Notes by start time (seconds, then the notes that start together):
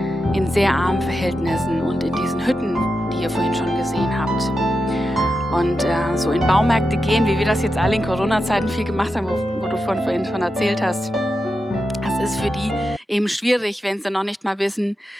Already playing: C2 C3 E3 G3 C4 E5 A5
0.23 E1 E2 G5
0.57 E3 G3 C4
0.85 E3 G3 C4 G5
1.19 E3 G3 C4
1.47 F1 F2 A5
1.81 A3 C4 F4
2.13 A3 C4 F4 D6
2.47 A3 C4 F4
2.75 A1 A2 C6
3.06 A3 C4 F4
3.35 A3 C4 F4 A5
3.67 A3 C4 F4 G5
3.95 C2 A5
4.27 A3 C4 E4 B5
4.57 A3 C4 E4 A5
4.88 A3 C4 E4
5.16 D2 C6
5.50 A3 C4 F4
5.79 A3 C4 F4 D5
6.13 A3 C4 F4
6.41 D#1 D#2 F#5
6.75 A3 C4 A4
7.08 A3 C4 A4 A5
7.45 A3 C4 A4
7.82 E1 E2 E5
8.22 A3 C4 A4
8.57 E2 B4
8.96 G#3 B3 B4
9.28 A2 C5
9.63 A3 F5
9.94 C4 E5
10.26 A4
10.56 A2 D5
10.87 A3
11.14 C4 D5
11.45 F#4
11.70 C2 E5
12.05 C4 E4 A5
12.38 D2 G5
12.69 A#3 D4 F5